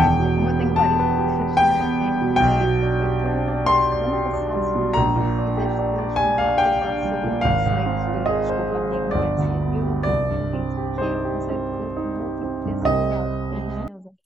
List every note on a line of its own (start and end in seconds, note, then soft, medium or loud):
0.00 2.35 E1 medium
0.00 2.34 E2 medium
0.00 0.79 G5 loud
0.19 0.52 B2 medium
0.39 0.72 B3 soft
0.60 0.92 G4 medium
0.76 1.12 B3 medium
0.76 1.58 A5 loud
0.99 1.32 B4 medium
1.19 1.52 G4 medium
1.39 1.72 B4 medium
1.57 1.92 G4 medium
1.57 2.35 G5 loud
1.80 2.12 B3 medium
2.00 2.32 G3 medium
2.21 2.41 B2 medium
2.36 4.93 B1 medium
2.36 3.69 G5 loud
2.61 2.95 B2 medium
2.82 3.17 D4 medium
3.03 3.40 G4 medium
3.26 3.62 D4 medium
3.48 3.84 D5 medium
3.66 4.05 G4 medium
3.66 4.95 C6 loud
3.92 4.26 D5 medium
4.13 4.47 G4 medium
4.34 4.68 D4 medium
4.54 4.88 G3 medium
4.75 4.96 B2 medium
4.93 7.41 A#1 medium
4.93 6.19 A#5 loud
5.16 5.49 A#2 medium
5.39 5.71 D4 medium
5.57 5.91 G4 medium
5.79 6.12 D4 medium
5.98 6.32 D5 medium
6.16 6.53 G4 medium
6.16 6.39 G#5 loud
6.38 6.74 D5 medium
6.38 6.60 F5 loud
6.58 6.95 G4 medium
6.58 7.43 G5 loud
6.82 7.16 D4 medium
7.03 7.37 G3 medium
7.24 7.45 A#2 medium
7.41 9.12 G#1 medium
7.41 8.27 F5 loud
7.66 8.00 G#2 medium
7.86 8.20 C4 medium
8.07 8.42 F4 medium
8.26 8.63 G#4 medium
8.26 9.14 D#5 medium
8.49 8.84 C5 medium
8.71 9.07 G#4 soft
8.92 9.15 C5 medium
9.11 10.04 G1 medium
9.11 10.02 D5 medium
9.38 9.75 D2 medium
9.61 9.98 B3 soft
9.83 10.07 G4 soft
10.03 12.80 C2 medium
10.03 10.99 D5 loud
10.30 10.68 G2 soft
10.53 10.91 C4 soft
10.77 11.15 G4 medium
10.98 11.39 D#4 soft
10.98 12.40 C5 medium
11.25 11.62 G4 medium
11.50 11.86 C4 soft
11.73 12.10 G4 soft
11.97 12.33 D#4 medium
12.19 12.56 G4 soft
12.43 12.79 C4 soft
12.65 12.88 G2 soft
12.82 13.88 C2 medium
12.82 13.88 G3 soft
12.82 13.88 C4 soft
12.82 13.88 D#5 loud
12.87 13.88 G4 soft